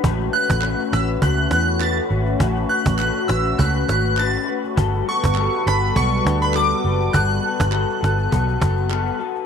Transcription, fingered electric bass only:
X:1
M:4/4
L:1/16
Q:"Swing 16ths" 1/4=102
K:A
V:1 name="Fingered electric bass" clef=bass
A,,,2 z A,,,2 z A,,,2 C,,2 E,,4 G,,,2 | A,,,2 z A,,,2 z A,,,2 C,,2 G,,,4 z2 | =G,,,2 z G,,,2 z G,,,2 B,,,2 D,,4 F,,,2 | =G,,,2 z G,,,2 z G,,,2 B,,,2 F,,,4 z2 |]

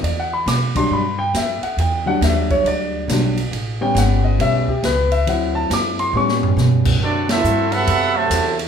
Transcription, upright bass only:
X:1
M:4/4
L:1/8
Q:"Swing" 1/4=138
K:Edor
V:1 name="Upright bass" clef=bass
E,,2 B,,2 G,,2 F,, z | E,,2 _E,,2 D,,2 B,,,2 | A,,,2 G,,,2 B,,,2 C,,2 | D,,2 F,,2 A,,2 B,,2 |
[K:D] D,2 G,,2 F,,2 E,,2 |]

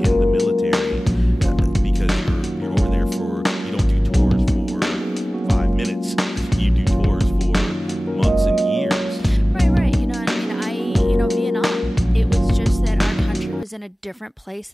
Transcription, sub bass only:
X:1
M:4/4
L:1/16
Q:"Swing 16ths" 1/4=88
K:Gb
V:1 name="Sub bass" clef=bass
G,,,2 z3 B,,, B,,,2 G,,,2 G,,,3 z3 | G,,,2 z4 A,,,2 =B,,,2 z6 | G,,,2 z3 B,,, B,,,2 G,,,2 G,,,3 z3 | G,,,2 z4 A,,,2 =B,,,2 z6 |
G,,,2 z3 B,,, B,,,2 G,,,2 G,,,3 z3 |]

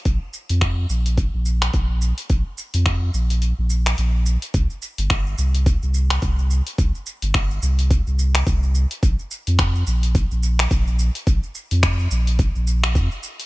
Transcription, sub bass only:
X:1
M:4/4
L:1/16
Q:"Swing 16ths" 1/4=107
K:Cphr
V:1 name="Sub bass" clef=bass
B,,, z2 F,,3 B,,,3 B,,,3 B,,,3 z | B,,, z2 F,,3 B,,,3 B,,,3 B,,,3 z | C,, z2 G,,,3 C,,3 C,,3 C,,3 z | C,, z2 G,,,3 C,,3 C,,3 C,,3 z |
B,,, z2 F,,3 B,,,3 B,,,3 B,,,3 z | B,,, z2 F,,3 B,,,3 B,,,3 F,, z3 |]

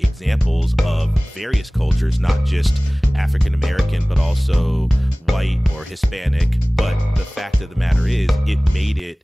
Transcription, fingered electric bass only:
X:1
M:4/4
L:1/16
Q:"Swing 16ths" 1/4=80
K:Bbm
V:1 name="Fingered electric bass" clef=bass
z D,, B,,,2 A,,,2 z3 B,,, B,,,2 D,,4 | D,,4 A,,,2 C,,2 B,,,2 C,, z B,,,2 z2 | z D,, B,,,2 A,,,2 z3 B,,, B,,,2 D,,4 |]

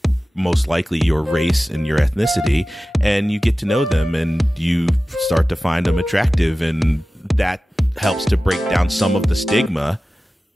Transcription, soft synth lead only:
X:1
M:4/4
L:1/16
Q:"Swing 16ths" 1/4=124
K:Aphr
V:1 name="Soft synth lead"
z8 z2 c z4 z | z2 f f z8 z2 d2- | d z8 z c z4 z | B B z12 z2 |
z8 z2 c z4 z |]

